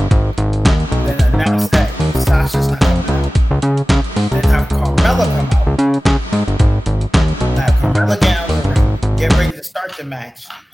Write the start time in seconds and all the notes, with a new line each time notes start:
0.00 closed hi-hat
0.11 G#1, kick, closed hi-hat
0.38 G#1, closed hi-hat
0.53 closed hi-hat
0.65 D#2, kick, snare, closed hi-hat
0.80 closed hi-hat
0.91 B1, closed hi-hat
1.08 closed hi-hat
1.19 kick, closed hi-hat
1.34 G#1
1.46 G#2, closed hi-hat
1.61 closed hi-hat
1.73 G#2, kick, snare, closed hi-hat
1.88 closed hi-hat
1.99 D#2, open hi-hat
2.15 C2, closed hi-hat
2.27 C#2, kick, closed hi-hat
2.53 C#2, closed hi-hat
2.69 closed hi-hat
2.81 F2, kick, snare, closed hi-hat
2.96 closed hi-hat
3.08 C#2, closed hi-hat
3.24 closed hi-hat
3.35 kick, closed hi-hat
3.51 C#2
3.62 C#3, closed hi-hat
3.77 closed hi-hat
3.89 C#3, kick, snare, closed hi-hat
4.04 closed hi-hat
4.16 G#2, open hi-hat
4.31 C2, closed hi-hat
4.43 C#2, kick, closed hi-hat
4.59 closed hi-hat
4.70 C#2, closed hi-hat
4.85 closed hi-hat
4.98 F2, kick, snare, closed hi-hat
5.12 closed hi-hat
5.24 C#2, closed hi-hat
5.40 closed hi-hat
5.51 kick, closed hi-hat
5.67 C#2
5.79 C#3, closed hi-hat
5.94 closed hi-hat
6.05 C#3, kick, snare, closed hi-hat
6.32 G#2, open hi-hat
6.48 G1, closed hi-hat
6.59 G#1, kick, closed hi-hat
6.86 G#1, closed hi-hat
7.01 closed hi-hat
7.14 D#2, kick, snare, closed hi-hat
7.28 closed hi-hat
7.40 B1, closed hi-hat
7.56 closed hi-hat
7.68 kick, closed hi-hat
7.83 G#1
7.95 G#2, closed hi-hat
8.10 closed hi-hat
8.22 G#2, kick, snare, closed hi-hat
8.37 closed hi-hat
8.49 D#2, open hi-hat
8.64 G1, closed hi-hat
8.76 G#1, kick, closed hi-hat
9.03 G#1, closed hi-hat
9.18 closed hi-hat
9.30 D#2, kick, snare, closed hi-hat
9.45 closed hi-hat